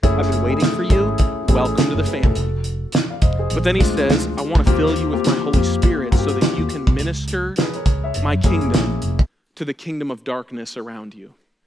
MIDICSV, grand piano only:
0, 0, Header, 1, 2, 480
1, 0, Start_track
1, 0, Tempo, 579710
1, 33, Time_signature, 4, 2, 24, 8
1, 7672, End_track
2, 0, Start_track
2, 0, Title_t, "Grand piano"
2, 0, Program_c, 0, 0
2, 23, Note_on_c, 0, 57, 85
2, 28, Note_on_c, 0, 61, 84
2, 33, Note_on_c, 0, 64, 73
2, 35, Note_on_c, 0, 68, 87
2, 178, Control_c, 0, 64, 127
2, 333, Note_off_c, 0, 57, 0
2, 335, Note_off_c, 0, 61, 0
2, 337, Note_off_c, 0, 64, 0
2, 339, Note_off_c, 0, 68, 0
2, 404, Note_on_c, 0, 57, 59
2, 408, Note_on_c, 0, 61, 60
2, 410, Note_on_c, 0, 64, 60
2, 417, Note_on_c, 0, 68, 74
2, 694, Note_off_c, 0, 57, 0
2, 697, Note_off_c, 0, 61, 0
2, 697, Note_off_c, 0, 64, 0
2, 701, Note_off_c, 0, 68, 0
2, 741, Note_on_c, 0, 57, 70
2, 748, Note_on_c, 0, 61, 65
2, 753, Note_on_c, 0, 64, 60
2, 757, Note_on_c, 0, 68, 72
2, 1154, Note_off_c, 0, 57, 0
2, 1158, Note_off_c, 0, 61, 0
2, 1160, Note_off_c, 0, 64, 0
2, 1162, Note_off_c, 0, 68, 0
2, 1223, Note_on_c, 0, 57, 71
2, 1228, Note_on_c, 0, 64, 57
2, 1229, Note_on_c, 0, 61, 64
2, 1236, Note_on_c, 0, 68, 80
2, 1473, Note_off_c, 0, 68, 0
2, 1609, Note_on_c, 0, 73, 55
2, 1617, Note_on_c, 0, 69, 46
2, 1704, Note_off_c, 0, 73, 0
2, 1709, Note_off_c, 0, 69, 0
2, 1715, Note_on_c, 0, 71, 59
2, 1719, Note_on_c, 0, 68, 49
2, 1845, Note_off_c, 0, 71, 0
2, 1846, Note_off_c, 0, 68, 0
2, 1854, Note_on_c, 0, 69, 56
2, 1859, Note_on_c, 0, 66, 42
2, 1946, Note_off_c, 0, 57, 0
2, 1948, Note_off_c, 0, 61, 0
2, 1948, Note_off_c, 0, 64, 0
2, 1959, Control_c, 0, 64, 0
2, 2079, Note_off_c, 0, 69, 0
2, 2082, Note_off_c, 0, 66, 0
2, 2096, Control_c, 0, 64, 127
2, 2570, Note_on_c, 0, 77, 59
2, 2573, Note_on_c, 0, 74, 46
2, 2664, Note_off_c, 0, 77, 0
2, 2664, Note_on_c, 0, 75, 54
2, 2666, Note_off_c, 0, 74, 0
2, 2670, Note_on_c, 0, 72, 49
2, 2791, Note_off_c, 0, 72, 0
2, 2798, Note_off_c, 0, 75, 0
2, 2804, Note_on_c, 0, 72, 60
2, 2809, Note_on_c, 0, 68, 59
2, 2920, Control_c, 0, 64, 0
2, 3033, Note_off_c, 0, 72, 0
2, 3036, Note_off_c, 0, 68, 0
2, 3080, Control_c, 0, 64, 127
2, 3134, Note_on_c, 0, 56, 77
2, 3139, Note_on_c, 0, 60, 64
2, 3143, Note_on_c, 0, 62, 64
2, 3148, Note_on_c, 0, 65, 76
2, 3751, Note_off_c, 0, 56, 0
2, 3754, Note_off_c, 0, 60, 0
2, 3756, Note_off_c, 0, 62, 0
2, 3758, Note_off_c, 0, 65, 0
2, 3857, Note_on_c, 0, 58, 86
2, 3862, Note_on_c, 0, 60, 86
2, 3868, Note_on_c, 0, 65, 74
2, 3869, Note_on_c, 0, 67, 91
2, 3879, Control_c, 0, 64, 0
2, 4048, Control_c, 0, 64, 127
2, 4167, Note_off_c, 0, 58, 0
2, 4170, Note_off_c, 0, 60, 0
2, 4173, Note_off_c, 0, 65, 0
2, 4173, Note_off_c, 0, 67, 0
2, 4242, Note_on_c, 0, 58, 67
2, 4245, Note_on_c, 0, 60, 60
2, 4249, Note_on_c, 0, 65, 60
2, 4253, Note_on_c, 0, 67, 81
2, 4531, Note_off_c, 0, 58, 0
2, 4533, Note_off_c, 0, 60, 0
2, 4535, Note_off_c, 0, 65, 0
2, 4537, Note_off_c, 0, 67, 0
2, 4575, Note_on_c, 0, 58, 73
2, 4577, Note_on_c, 0, 60, 64
2, 4582, Note_on_c, 0, 65, 60
2, 4586, Note_on_c, 0, 67, 76
2, 4990, Note_off_c, 0, 58, 0
2, 4991, Note_off_c, 0, 60, 0
2, 4993, Note_off_c, 0, 65, 0
2, 4996, Note_off_c, 0, 67, 0
2, 5058, Note_on_c, 0, 58, 73
2, 5062, Note_on_c, 0, 60, 63
2, 5063, Note_on_c, 0, 65, 63
2, 5067, Note_on_c, 0, 66, 62
2, 5122, Note_on_c, 0, 67, 81
2, 5130, Note_off_c, 0, 66, 0
2, 5783, Note_off_c, 0, 58, 0
2, 5785, Note_off_c, 0, 60, 0
2, 5786, Note_off_c, 0, 65, 0
2, 5798, Control_c, 0, 64, 0
2, 5815, Note_off_c, 0, 67, 0
2, 5966, Control_c, 0, 64, 127
2, 6272, Note_on_c, 0, 71, 61
2, 6274, Note_on_c, 0, 68, 50
2, 6403, Note_off_c, 0, 71, 0
2, 6404, Note_off_c, 0, 68, 0
2, 6417, Note_on_c, 0, 73, 62
2, 6422, Note_on_c, 0, 70, 52
2, 6641, Note_off_c, 0, 73, 0
2, 6644, Note_off_c, 0, 70, 0
2, 6656, Note_on_c, 0, 76, 62
2, 6661, Note_on_c, 0, 73, 58
2, 6759, Control_c, 0, 64, 0
2, 6881, Note_off_c, 0, 76, 0
2, 6883, Note_off_c, 0, 73, 0
2, 6897, Control_c, 0, 64, 127
2, 6991, Note_on_c, 0, 58, 73
2, 6996, Note_on_c, 0, 61, 65
2, 6999, Note_on_c, 0, 64, 65
2, 7004, Note_on_c, 0, 68, 78
2, 7602, Note_off_c, 0, 58, 0
2, 7604, Note_off_c, 0, 61, 0
2, 7606, Note_off_c, 0, 64, 0
2, 7608, Note_off_c, 0, 68, 0
2, 7672, End_track
0, 0, End_of_file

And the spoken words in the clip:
I've been waiting for you. Welcome to the family. But then he says, I want to fill you with my Holy Spirit so that you can minister my kingdom to the kingdom of darkness around you